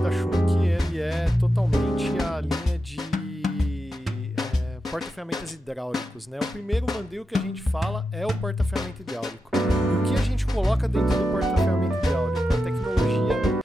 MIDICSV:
0, 0, Header, 1, 5, 480
1, 0, Start_track
1, 0, Key_signature, 1, "major"
1, 0, Tempo, 468750
1, 331, Time_signature, 4, 2, 24, 8
1, 13940, End_track
2, 0, Start_track
2, 0, Title_t, "Grand piano"
2, 0, Program_c, 0, 0
2, 0, Note_on_c, 0, 59, 60
2, 0, Note_on_c, 0, 62, 58
2, 0, Note_on_c, 0, 66, 71
2, 0, Note_on_c, 0, 67, 62
2, 296, Note_off_c, 0, 67, 0
2, 298, Note_off_c, 0, 59, 0
2, 302, Note_off_c, 0, 62, 0
2, 305, Note_off_c, 0, 66, 0
2, 322, Note_on_c, 0, 56, 59
2, 331, Note_on_c, 0, 60, 55
2, 332, Note_on_c, 0, 67, 71
2, 333, Note_on_c, 0, 63, 54
2, 617, Note_off_c, 0, 56, 0
2, 621, Note_off_c, 0, 60, 0
2, 622, Note_off_c, 0, 63, 0
2, 622, Note_off_c, 0, 67, 0
2, 1769, Note_on_c, 0, 56, 67
2, 1775, Note_on_c, 0, 62, 58
2, 1776, Note_on_c, 0, 60, 57
2, 1779, Note_on_c, 0, 67, 68
2, 2250, Note_off_c, 0, 56, 0
2, 2253, Note_off_c, 0, 62, 0
2, 2254, Note_off_c, 0, 60, 0
2, 2255, Note_off_c, 0, 67, 0
2, 9756, Note_on_c, 0, 43, 89
2, 9756, Note_on_c, 0, 54, 80
2, 9764, Note_on_c, 0, 57, 74
2, 9765, Note_on_c, 0, 59, 79
2, 9766, Note_on_c, 0, 62, 97
2, 10368, Note_off_c, 0, 43, 0
2, 10368, Note_off_c, 0, 54, 0
2, 10372, Note_off_c, 0, 57, 0
2, 10373, Note_off_c, 0, 59, 0
2, 10373, Note_off_c, 0, 62, 0
2, 11209, Note_on_c, 0, 54, 62
2, 11212, Note_on_c, 0, 59, 57
2, 11213, Note_on_c, 0, 57, 59
2, 11215, Note_on_c, 0, 69, 76
2, 11218, Note_on_c, 0, 62, 70
2, 11365, Note_off_c, 0, 69, 0
2, 11374, Note_on_c, 0, 74, 84
2, 11683, Note_off_c, 0, 74, 0
2, 11691, Note_on_c, 0, 78, 91
2, 11814, Note_off_c, 0, 54, 0
2, 11816, Note_off_c, 0, 57, 0
2, 11816, Note_off_c, 0, 59, 0
2, 11819, Note_off_c, 0, 62, 0
2, 11843, Note_off_c, 0, 78, 0
2, 11844, Note_on_c, 0, 54, 66
2, 11846, Note_on_c, 0, 60, 58
2, 11850, Note_on_c, 0, 57, 58
2, 11853, Note_on_c, 0, 64, 69
2, 11874, Note_on_c, 0, 76, 78
2, 12135, Note_off_c, 0, 54, 0
2, 12136, Note_off_c, 0, 60, 0
2, 12138, Note_off_c, 0, 57, 0
2, 12140, Note_off_c, 0, 64, 0
2, 12173, Note_off_c, 0, 76, 0
2, 12191, Note_on_c, 0, 74, 84
2, 12332, Note_off_c, 0, 74, 0
2, 12349, Note_on_c, 0, 71, 74
2, 12650, Note_off_c, 0, 71, 0
2, 12658, Note_on_c, 0, 70, 84
2, 12806, Note_off_c, 0, 70, 0
2, 12823, Note_on_c, 0, 69, 71
2, 13128, Note_off_c, 0, 69, 0
2, 13142, Note_on_c, 0, 70, 77
2, 13287, Note_on_c, 0, 54, 58
2, 13288, Note_off_c, 0, 70, 0
2, 13290, Note_on_c, 0, 57, 55
2, 13290, Note_on_c, 0, 59, 50
2, 13295, Note_on_c, 0, 63, 63
2, 13310, Note_on_c, 0, 71, 68
2, 13611, Note_off_c, 0, 71, 0
2, 13622, Note_on_c, 0, 72, 98
2, 13756, Note_off_c, 0, 59, 0
2, 13766, Note_off_c, 0, 54, 0
2, 13768, Note_off_c, 0, 57, 0
2, 13768, Note_off_c, 0, 72, 0
2, 13768, Note_on_c, 0, 55, 66
2, 13770, Note_off_c, 0, 63, 0
2, 13771, Note_on_c, 0, 59, 60
2, 13773, Note_on_c, 0, 62, 61
2, 13776, Note_on_c, 0, 66, 72
2, 13784, Note_on_c, 0, 71, 69
2, 13940, Note_off_c, 0, 55, 0
2, 13940, Note_off_c, 0, 59, 0
2, 13940, Note_off_c, 0, 62, 0
2, 13940, Note_off_c, 0, 66, 0
2, 13940, Note_off_c, 0, 71, 0
2, 13940, End_track
3, 0, Start_track
3, 0, Title_t, "Upright bass"
3, 0, Program_c, 1, 32
3, 0, Note_on_c, 1, 42, 87
3, 312, Note_off_c, 1, 42, 0
3, 323, Note_on_c, 1, 41, 84
3, 792, Note_off_c, 1, 41, 0
3, 803, Note_on_c, 1, 39, 88
3, 1273, Note_off_c, 1, 39, 0
3, 1284, Note_on_c, 1, 34, 78
3, 1753, Note_off_c, 1, 34, 0
3, 1762, Note_on_c, 1, 38, 83
3, 2232, Note_off_c, 1, 38, 0
3, 2247, Note_on_c, 1, 39, 85
3, 2562, Note_off_c, 1, 39, 0
3, 9922, Note_on_c, 1, 43, 80
3, 10390, Note_off_c, 1, 43, 0
3, 10402, Note_on_c, 1, 31, 78
3, 10869, Note_off_c, 1, 31, 0
3, 10882, Note_on_c, 1, 35, 82
3, 11349, Note_off_c, 1, 35, 0
3, 11359, Note_on_c, 1, 38, 83
3, 11662, Note_off_c, 1, 38, 0
3, 11838, Note_on_c, 1, 42, 82
3, 12307, Note_off_c, 1, 42, 0
3, 12318, Note_on_c, 1, 40, 79
3, 12787, Note_off_c, 1, 40, 0
3, 12799, Note_on_c, 1, 47, 87
3, 13102, Note_off_c, 1, 47, 0
3, 13278, Note_on_c, 1, 45, 92
3, 13582, Note_off_c, 1, 45, 0
3, 13756, Note_on_c, 1, 43, 85
3, 13940, Note_off_c, 1, 43, 0
3, 13940, End_track
4, 0, Start_track
4, 0, Title_t, "Muted upright bass strokes"
4, 11689, Note_on_c, 9, 29, 41
4, 11791, Note_off_c, 9, 29, 0
4, 13122, Note_on_c, 9, 29, 38
4, 13225, Note_off_c, 9, 29, 0
4, 13609, Note_on_c, 9, 29, 42
4, 13712, Note_off_c, 9, 29, 0
4, 13940, End_track
5, 0, Start_track
5, 0, Title_t, "Drums"
5, 327, Note_on_c, 9, 36, 22
5, 331, Note_on_c, 9, 25, 45
5, 331, Note_on_c, 9, 38, 43
5, 429, Note_off_c, 9, 36, 0
5, 433, Note_off_c, 9, 38, 0
5, 808, Note_on_c, 9, 36, 18
5, 809, Note_on_c, 9, 44, 60
5, 812, Note_on_c, 9, 38, 58
5, 911, Note_off_c, 9, 36, 0
5, 912, Note_off_c, 9, 44, 0
5, 915, Note_off_c, 9, 38, 0
5, 1134, Note_on_c, 9, 38, 36
5, 1236, Note_off_c, 9, 38, 0
5, 1289, Note_on_c, 9, 36, 25
5, 1293, Note_off_c, 9, 25, 0
5, 1293, Note_on_c, 9, 25, 49
5, 1293, Note_on_c, 9, 38, 44
5, 1391, Note_off_c, 9, 36, 0
5, 1395, Note_off_c, 9, 38, 0
5, 1768, Note_on_c, 9, 36, 26
5, 1768, Note_on_c, 9, 44, 57
5, 1771, Note_on_c, 9, 38, 55
5, 1870, Note_off_c, 9, 36, 0
5, 1870, Note_off_c, 9, 44, 0
5, 1873, Note_off_c, 9, 38, 0
5, 2094, Note_on_c, 9, 38, 39
5, 2197, Note_off_c, 9, 38, 0
5, 2245, Note_on_c, 9, 38, 92
5, 2348, Note_off_c, 9, 38, 0
5, 2570, Note_on_c, 9, 38, 93
5, 2638, Note_off_c, 9, 25, 0
5, 2672, Note_off_c, 9, 38, 0
5, 2724, Note_on_c, 9, 36, 74
5, 2724, Note_on_c, 9, 44, 52
5, 2826, Note_off_c, 9, 44, 0
5, 2827, Note_off_c, 9, 36, 0
5, 3049, Note_on_c, 9, 38, 45
5, 3152, Note_off_c, 9, 38, 0
5, 3205, Note_on_c, 9, 48, 95
5, 3307, Note_off_c, 9, 48, 0
5, 3526, Note_on_c, 9, 48, 85
5, 3628, Note_off_c, 9, 48, 0
5, 3681, Note_on_c, 9, 44, 55
5, 3682, Note_on_c, 9, 36, 75
5, 3784, Note_off_c, 9, 44, 0
5, 3785, Note_off_c, 9, 36, 0
5, 4008, Note_on_c, 9, 38, 39
5, 4111, Note_off_c, 9, 38, 0
5, 4161, Note_on_c, 9, 43, 98
5, 4264, Note_off_c, 9, 43, 0
5, 4482, Note_on_c, 9, 38, 90
5, 4585, Note_off_c, 9, 38, 0
5, 4642, Note_on_c, 9, 36, 75
5, 4643, Note_on_c, 9, 44, 53
5, 4745, Note_off_c, 9, 36, 0
5, 4746, Note_off_c, 9, 44, 0
5, 4966, Note_on_c, 9, 38, 49
5, 5068, Note_off_c, 9, 38, 0
5, 5127, Note_on_c, 9, 38, 49
5, 5230, Note_off_c, 9, 38, 0
5, 5448, Note_on_c, 9, 38, 88
5, 5551, Note_off_c, 9, 38, 0
5, 5601, Note_on_c, 9, 44, 53
5, 5703, Note_off_c, 9, 44, 0
5, 6084, Note_on_c, 9, 38, 100
5, 6186, Note_off_c, 9, 38, 0
5, 6563, Note_on_c, 9, 44, 57
5, 6566, Note_on_c, 9, 38, 93
5, 6665, Note_off_c, 9, 44, 0
5, 6668, Note_off_c, 9, 38, 0
5, 6887, Note_on_c, 9, 36, 78
5, 6990, Note_off_c, 9, 36, 0
5, 7044, Note_on_c, 9, 38, 101
5, 7147, Note_off_c, 9, 38, 0
5, 7523, Note_on_c, 9, 44, 56
5, 7526, Note_on_c, 9, 48, 97
5, 7625, Note_off_c, 9, 44, 0
5, 7628, Note_off_c, 9, 48, 0
5, 7848, Note_on_c, 9, 36, 73
5, 7950, Note_off_c, 9, 36, 0
5, 8005, Note_on_c, 9, 43, 94
5, 8108, Note_off_c, 9, 43, 0
5, 8485, Note_on_c, 9, 44, 56
5, 8488, Note_on_c, 9, 43, 100
5, 8588, Note_off_c, 9, 44, 0
5, 8591, Note_off_c, 9, 43, 0
5, 8807, Note_on_c, 9, 36, 77
5, 8909, Note_off_c, 9, 36, 0
5, 8966, Note_on_c, 9, 38, 95
5, 9069, Note_off_c, 9, 38, 0
5, 9292, Note_on_c, 9, 38, 38
5, 9395, Note_off_c, 9, 38, 0
5, 9445, Note_on_c, 9, 44, 58
5, 9448, Note_on_c, 9, 38, 49
5, 9547, Note_off_c, 9, 44, 0
5, 9550, Note_off_c, 9, 38, 0
5, 9769, Note_on_c, 9, 38, 97
5, 9872, Note_off_c, 9, 38, 0
5, 9924, Note_on_c, 9, 36, 67
5, 9930, Note_on_c, 9, 25, 45
5, 9930, Note_on_c, 9, 38, 42
5, 9930, Note_on_c, 9, 49, 67
5, 10027, Note_off_c, 9, 36, 0
5, 10033, Note_off_c, 9, 38, 0
5, 10033, Note_off_c, 9, 49, 0
5, 10401, Note_on_c, 9, 44, 62
5, 10404, Note_on_c, 9, 36, 22
5, 10405, Note_on_c, 9, 38, 55
5, 10504, Note_off_c, 9, 44, 0
5, 10506, Note_off_c, 9, 36, 0
5, 10507, Note_off_c, 9, 38, 0
5, 10730, Note_on_c, 9, 38, 38
5, 10833, Note_off_c, 9, 38, 0
5, 10883, Note_on_c, 9, 36, 19
5, 10886, Note_off_c, 9, 25, 0
5, 10886, Note_on_c, 9, 25, 52
5, 10886, Note_on_c, 9, 38, 41
5, 10986, Note_off_c, 9, 36, 0
5, 10989, Note_off_c, 9, 38, 0
5, 11363, Note_on_c, 9, 36, 19
5, 11364, Note_on_c, 9, 44, 54
5, 11367, Note_on_c, 9, 38, 55
5, 11465, Note_off_c, 9, 36, 0
5, 11466, Note_off_c, 9, 44, 0
5, 11469, Note_off_c, 9, 38, 0
5, 11685, Note_on_c, 9, 38, 36
5, 11787, Note_off_c, 9, 38, 0
5, 11838, Note_off_c, 9, 25, 0
5, 11838, Note_on_c, 9, 25, 39
5, 11838, Note_on_c, 9, 38, 43
5, 11841, Note_on_c, 9, 36, 25
5, 11941, Note_off_c, 9, 38, 0
5, 11943, Note_off_c, 9, 36, 0
5, 12317, Note_on_c, 9, 44, 47
5, 12320, Note_on_c, 9, 38, 62
5, 12321, Note_on_c, 9, 36, 23
5, 12419, Note_off_c, 9, 44, 0
5, 12423, Note_off_c, 9, 38, 0
5, 12424, Note_off_c, 9, 36, 0
5, 12645, Note_on_c, 9, 38, 36
5, 12747, Note_off_c, 9, 38, 0
5, 12802, Note_off_c, 9, 25, 0
5, 12802, Note_on_c, 9, 25, 46
5, 12802, Note_on_c, 9, 38, 43
5, 12803, Note_on_c, 9, 36, 22
5, 12905, Note_off_c, 9, 36, 0
5, 12905, Note_off_c, 9, 38, 0
5, 13278, Note_on_c, 9, 44, 53
5, 13281, Note_on_c, 9, 36, 22
5, 13281, Note_on_c, 9, 38, 62
5, 13381, Note_off_c, 9, 44, 0
5, 13384, Note_off_c, 9, 36, 0
5, 13384, Note_off_c, 9, 38, 0
5, 13756, Note_off_c, 9, 25, 0
5, 13756, Note_on_c, 9, 25, 51
5, 13756, Note_on_c, 9, 38, 43
5, 13760, Note_on_c, 9, 36, 25
5, 13858, Note_off_c, 9, 38, 0
5, 13862, Note_off_c, 9, 36, 0
5, 13940, Note_off_c, 9, 25, 0
5, 13940, End_track
0, 0, End_of_file